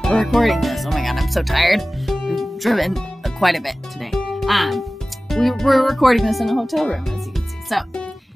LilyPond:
<<
  \new Staff \with { instrumentName = "Grand piano" } { \time 7/8 \key c \lydian \tempo 4 = 102 << { g''8. e''8. fis''4 e''16 d''8 r16 | r2. r8 | r2. r8 | r2. r8 | } \\ { <fis b d' e'>4. r2 | r2. r8 | r2. r8 | r2. r8 | } >> }
  \new Staff \with { instrumentName = "Twelve-string acoustic guitar" } { \time 7/8 \key c \lydian fis'8 d'8 d'8 e'4 fis'4 | g'4 e'8 fis'8 e'4 fis'8 | g'8 g'4 e'8 d'8 d'4 | g'4 e'8 fis'8 e'4 fis'8 | }
  \new Staff \with { instrumentName = "Upright bass" } { \clef bass \time 7/8 \key c \lydian c,4~ c,16 c16 c,4. e,16 c16 | r4 r16 c16 e8 b,8 r16 c8. | g,4~ g,16 g16 g,4. b,16 g16 | e,8 r8. e,16 g,8 d,8 r16 e,8. | }
  \new DrumStaff \with { instrumentName = "Drums" } \drummode { \time 7/8 <hh bd>8 <hh bd>8 <hh sn>8 <hh bd>8 <hh bd>8 <hh bd>8 hh8 | <hh bd>8 hh8 <hh ss>8 <hh bd>8 <hh bd>8 hh8 hh8 | <hh bd>8 <hh bd>8 <hh ss>8 <hh bd>8 <hh bd>8 <hh bd>8 hh8 | <hh bd>8 hh8 <hh ss>8 <hh bd>8 <hh bd>8 hh8 hh8 | }
>>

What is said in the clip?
We're recording this. Oh my god, I'm so tired. We've driven quite a bit today. Um, we we're recording this in a hotel room, as you can see. So